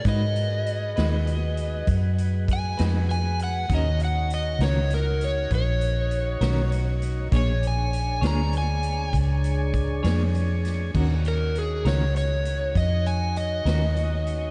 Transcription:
<<
  \new Staff \with { instrumentName = "Electric slide guitar" } { \time 12/8 \key ees \minor \tempo 4. = 66 ees''2. r4 aes''8 r8 aes''8 ges''8 | ees''8 ges''8 ees''8 des''8 bes'8 des''8 des''2 r4 | cis''8 aes''4 bes''8 aes''4 r2. | r8 bes'8 aes'8 des''8 des''4 ees''8 aes''8 ees''2 | }
  \new Staff \with { instrumentName = "Tonewheel organ" } { \time 12/8 \key ees \minor <ges' aes' ces''>1. | <ees' ges' des''>1. | <d' aes' cis''>1. | <ees' ges' des''>1. | }
  \new Staff \with { instrumentName = "Clean electric guitar" } { \time 12/8 \key ees \minor <aes ees' ges' ces''>8 r4 <aes ees' ges' ces''>8 r2 r8 <aes ees' ges' ces''>8 r4 | <ees des' ges' bes'>8 r4 <ees des' ges' bes'>8 r2 r8 <ees des' ges' bes'>8 r4 | <bes d' aes' cis''>8 r4 <bes d' aes' cis''>8 r2 r8 <bes d' aes' cis''>8 r4 | <ees des' ges' bes'>8 r4 <ees des' ges' bes'>8 r2 r8 <ees des' ges' bes'>8 r4 | }
  \new Staff \with { instrumentName = "Fingered electric bass" } { \clef bass \time 12/8 \key ees \minor aes,4. ees,4. ges,4. f,4. | ees,4. des,4. bes,,4. ces,4. | bes,,4. d,4. cis,4. f,4. | ees,4. des,4. f,4. ees,4. | }
  \new DrumStaff \with { instrumentName = "Drums" } \drummode { \time 12/8 <hh bd>8 hh8 hh8 <hh sn>8 hh8 hh8 <hh bd>8 hh8 <hh bd>8 <hh sn>8 hh8 hh8 | <hh bd>8 hh8 hh8 <hh sn>8 hh8 hh8 <hh bd>8 hh8 hh8 <hh sn>8 hh8 hh8 | <hh bd>8 hh8 hh8 <hh sn>8 hh8 hh8 <hh bd>8 hh8 <hh bd>8 <hh sn>8 hh8 <hh sn>8 | <cymc bd>8 hh8 hh8 <hh sn>8 hh8 hh8 <hh bd>8 hh8 hh8 <hh sn>8 hh8 hh8 | }
>>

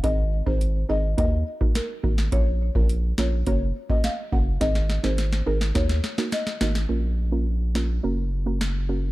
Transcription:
<<
  \new Staff \with { instrumentName = "Marimba" } { \time 4/4 \key bes \minor \tempo 4 = 105 ees''16 r8 c''8 r16 ees''8 ees''8. r16 bes'8. r16 | des''16 r8 bes'8 r16 des''8 des''16 r8 ees''16 f''16 r16 ges''16 r16 | ees''16 r8 c''8 r16 bes'8 des''8. r16 ees''8. r16 | r1 | }
  \new Staff \with { instrumentName = "Synth pluck" } { \time 4/4 \key bes \minor <c' ees' aes' bes'>8. <c' ees' aes' bes'>16 r8 <c' ees' aes' bes'>16 r16 <bes ees' ges' bes'>16 r8 <bes ees' ges' bes'>16 r8 <bes ees' ges' bes'>16 r16 | <bes des' f' bes'>8. <bes des' f' bes'>16 r8 <bes des' f' bes'>16 r16 <bes des' ges' bes'>16 r8 <bes des' ges' bes'>16 r8 <bes des' ges' bes'>16 r16 | <c' ees' aes' bes'>8. <c' ees' aes' bes'>16 r8 <c' ees' aes' bes'>16 r16 <bes ees' ges' bes'>16 r8 <bes ees' ges' bes'>16 r8 <bes ees' ges' bes'>16 r16 | <bes des' f' bes'>8. <bes des' f' bes'>16 r8 <bes des' f' bes'>16 r16 <bes des' ges' bes'>16 r8 <bes des' ges' bes'>16 r8 <bes des' ges' bes'>16 r16 | }
  \new Staff \with { instrumentName = "Sub bass" } { \clef bass \time 4/4 \key bes \minor aes,,8. aes,,8. aes,,8 ees,8 r4 aes,,8 | bes,,8. bes,,8. bes,,8 ges,,8 r4 ges,,8 | aes,,8. aes,,8. aes,,8 ees,8 r4 aes,,8 | bes,,2 ges,,2 | }
  \new DrumStaff \with { instrumentName = "Drums" } \drummode { \time 4/4 <hh bd>8. bd16 hh4 <hh bd>8. bd16 <hh sn>8 bd16 sn16 | <hh bd>8. bd16 hh8 sn8 <hh bd>8. bd16 <hh sn>8 bd8 | <hh bd sn>16 sn16 sn16 sn16 <hh sn>16 sn8 sn16 <hh bd sn>16 sn16 sn16 sn16 <hh sn>16 sn16 sn16 sn16 | r4 r8 sn8 r4 sn4 | }
>>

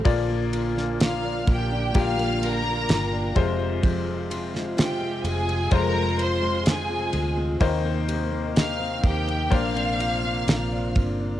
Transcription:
<<
  \new Staff \with { instrumentName = "Violin section" } { \time 4/4 \key bes \major \tempo 4 = 63 r4 <f'' f'''>8 <g' g''>8 <f'' f'''>8 <bes' bes''>4 r8 | r4 <g' g''>8 <aes' aes''>8 <bes' bes''>8 <c'' c'''>8 <aes' aes''>8. r16 | r4 <f'' f'''>8 <g' g''>8 <f'' f'''>4. r8 | }
  \new Staff \with { instrumentName = "Upright piano" } { \time 4/4 \key bes \major <bes f' d''>2 <bes f' g'>4. <aes f' c''>8~ | <aes f' c''>4. r8 <aes f' c''>2 | <bes ees' c''>2 <bes d' c''>2 | }
  \new Staff \with { instrumentName = "Upright piano" } { \clef bass \time 4/4 \key bes \major <bes, f>4. r2 c8~ | c4 r2. | ees4. r2 r8 | }
  \new Staff \with { instrumentName = "Steel-string acoustic guitar" } { \time 4/4 \key bes \major bes,16 bes16 f'16 bes16 f'16 d'16 bes16 d'16 bes,16 bes16 f'16 bes16 f'16 d'16 f,16 c'16 | f,16 aes16 f'16 aes16 f'16 c'16 aes16 c'16 f,16 aes16 f'16 aes16 f'16 c'16 aes16 c'16 | ees16 bes16 g'16 bes16 g'16 c'16 bes16 c'16 bes,16 c'16 f'16 c'16 f'16 d'16 c'16 d'16 | }
  \new Staff \with { instrumentName = "Tonewheel organ" } { \time 4/4 \key bes \major f'1~ | f'1 | ees'2 d'2 | }
  \new Staff \with { instrumentName = "Tonewheel organ" } { \clef bass \time 4/4 \key bes \major << { bes2.~ bes8 aes8~ | aes1 | bes1 | } \\ { d2.~ d8 c8~ | c1~ | c1 | } >> }
  \new Staff \with { instrumentName = "Fingered electric bass" } { \clef bass \time 4/4 \key bes \major bes,,4. bes,,8 bes,,4 g,,8 f,,8~ | f,,4. f,,8 f,,4. d,8 | ees,4. ees,8 bes,,4 bes,,8 g,,8 | }
  \new DrumStaff \with { instrumentName = "Drums" } \drummode { \time 4/4 <bd cymr>8 cymr16 sn16 <cymr sn>8 <bd cymr>8 <bd cymr>16 cymr16 cymr8 <cymr sn>8 <bd cymr>8 | <bd cymr>8 cymr16 sn16 <cymr sn>8 cymr16 cymr16 <bd cymr>8 cymr8 <cymr sn>8 cymr8 | <bd cymr>8 cymr8 <cymr sn>8 <bd cymr>16 cymr16 <bd cymr>16 cymr16 cymr8 <cymr sn>8 <bd cymr>8 | }
>>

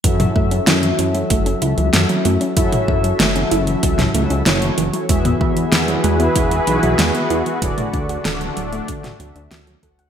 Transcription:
<<
  \new Staff \with { instrumentName = "Analog polysynth" } { \time 4/4 \key fis \minor \tempo 4 = 95 <fis cis' e' fis' a' e''>2. <fis cis' e' fis' a' e''>4 | <fis cis' e' fis' a' e''>2~ <fis cis' e' fis' a' e''>8 <fis cis' e' fis' a' e''>8 <fis cis' e' fis' a' cis''>4 | <e b e' fis' gis' e''>2. <e gis'>4 | <d fis' a' d''>2~ <d fis' a' d''>8 <d fis' a' e''>4 <d fis' a' fis''>8 | }
  \new Staff \with { instrumentName = "Analog synth pad" } { \time 4/4 \key fis \minor r1 | r1 | <e e' fis' gis' b'>1 | <a d'>1 | }
  \new Staff \with { instrumentName = "Synth arpeggio sound" } { \clef bass \time 4/4 \key fis \minor e16 fis16 a16 cis'16 e'16 e16 e16 fis16 a16 cis'16 e'16 e16 e16 fis16 a16 cis'16 | e'16 e16 e16 fis16 a16 cis'16 e'16 e16 e16 fis16 a16 cis'16 e'16 e16 e16 fis16 | gis16 b16 e'16 e16 e16 fis16 gis16 b16 e'16 e16 e16 fis16 gis16 b16 e'16 e16 | fis16 a16 d'16 fis'16 a'16 fis16 fis16 a16 d'16 fis'16 fis16 d'16 fis'16 fis16 a'16 fis''16 | }
  \new Staff \with { instrumentName = "Analog synth bass" } { \clef bass \time 4/4 \key fis \minor fis,8 fis,8 fis,8 fis,8 fis,,8 cis,16 cis,16 fis,16 r16 fis,16 r16 | fis,,16 r16 fis,8 fis,,8 fis,,8 cis,8 cis,16 cis,16 fis,,8 fis,,16 r16 | e,8 e,8 e,8 e,8 e,,8 b,,16 b,,16 e,16 r16 e,16 r16 | d,,16 r16 d,8 d,,8 d,,8 d,8 d,16 d,16 d,8 d,8 | }
  \new DrumStaff \with { instrumentName = "Drums" } \drummode { \time 4/4 <hh bd>16 <hh toml>16 bd16 hh16 <hh sn>16 hh16 hh16 hh16 <hh bd>16 hh16 hh16 hh16 <hh sn>16 hh16 hh16 hh16 | <hh bd>16 <hh toml>16 bd16 hh16 <hh sn>16 hh16 hh16 hh16 <hh bd>16 <hh sn toml>16 hh16 hh16 <hh sn>16 hh16 hh16 hh16 | <hh bd>16 <hh toml>16 bd16 hh16 <hh sn>16 hh16 hh16 hh16 <hh bd>16 hh16 hh16 hh16 <hh sn>16 hh16 hh16 hh16 | <hh bd>16 <hh toml>16 <hh bd>16 hh16 <hh sn>16 hh16 hh16 hh16 <hh bd>16 <hh sn toml>16 hh16 hh16 <hh sn>16 hh16 <hh bd>16 hh16 | }
>>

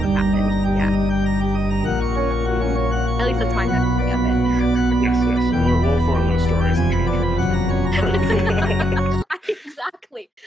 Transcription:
<<
  \new Staff \with { instrumentName = "Pipe organ" } { \time 3/4 \key ees \lydian \tempo 4 = 98 g''16 bes''16 ees''16 bes''16 g'16 bes''16 ees''16 g''16 bes''16 g'16 ees''16 bes''16 | \key fis \phrygian fis''16 cis'''16 cis''16 cis'''16 fis'16 cis'''16 cis''16 fis''16 cis'''16 fis'16 cis''16 cis'''16 | fis''16 b''16 d''16 b''16 fis'16 b''16 d''16 fis''16 b''16 fis'16 d''16 b''16 | g''16 b''16 d''16 b''16 g'16 b''16 d''16 g''16 aes''16 ces'''16 d''16 ces'''16 |
fis''16 ais''16 cis''16 ais''16 fis'16 ais''16 cis''16 fis''16 ais''16 fis'16 cis''16 ais''16 | }
  \new Staff \with { instrumentName = "Pipe organ" } { \clef bass \time 3/4 \key ees \lydian << { g,8 ees'16 r8 ees'16 r4. | \key fis \phrygian ais,8 cis'16 r8 cis'16 r4. | b,8 b16 r8 b16 r4. | e,8 b16 r8 b16 r8 f,8 ces'16 r16 |
fis,8 cis'16 r8 cis'16 r4. | } \\ { g,,2. | ais,,2. | b,,2. | e,,2 f,,4 |
fis,,2. | } >> }
>>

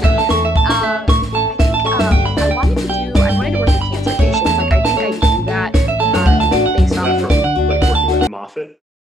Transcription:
<<
  \new Staff \with { instrumentName = "Clean electric guitar" } { \time 4/4 \key a \mixolydian \tempo 4 = 116 e''16 a''16 cis'''16 e''16 a''16 cis'''16 e''16 r16 cis'''16 r16 a''16 r16 e''16 a''16 cis'''16 e''16 | g''16 b''16 d''16 g''16 r8 g''16 r16 d''16 g''16 r16 d''16 g''16 b''16 r16 g''16 | cis''16 a''16 a''16 cis''16 e''16 a''16 cis''16 r16 a''16 r8. cis''16 e''16 a''16 cis''16 | fis''16 a''16 d''16 fis''16 r8 fis''16 r16 d''16 fis''16 r16 d''16 fis''16 a''16 r16 fis''16 | }
  \new Staff \with { instrumentName = "Steel-string acoustic guitar" } { \time 4/4 \key a \mixolydian <e a cis' a'>8 <a cis' a'>8 r8 <a cis' a'>8 r8 <a cis' a'>8 r8 <a cis' a'>8 | <b d' g'>8 d'8 r8 <d' g'>8 r8 <d' g'>8 r8 <d' g'>8 | <e a cis' a'>8 <a cis'>8 r8 <a cis' a'>8 r8 <a cis' a'>8 r8 <a cis' a'>8 | <a d' fis'>8 <d' fis'>8 r8 <d' fis'>8 r8 <d' fis'>8 r8 <d' fis'>8 | }
  \new Staff \with { instrumentName = "Fretless electric bass" } { \clef bass \time 4/4 \key a \mixolydian a,,16 r16 e,8 a,,8 r8 a,16 a,,8 r16 a,,8. fis,16 | g,,8 d,16 r16 b,,4 g,16 g,16 g,,4. | a,,16 r16 e,8 a,,8 r8 a,16 a,,8 r16 a,,8. fis,16 | d,8 a,,16 r16 fis,4 d16 d16 d,4. | }
  \new DrumStaff \with { instrumentName = "Drums" } \drummode { \time 4/4 bd16 sn16 sn8 bd16 sn8. <bd sn>16 sn8. <bd sn>8. sn16 | bd8 sn8 <bd sn>16 sn8. <bd sn>16 sn8. <bd sn>8 sn16 sn16 | bd8 sn8 bd16 sn8 sn16 <bd sn>4 <bd sn>8. sn16 | bd16 sn16 sn8 <bd sn>16 sn8 sn16 <bd sn>4 <bd sn>8 sn16 sn16 | }
>>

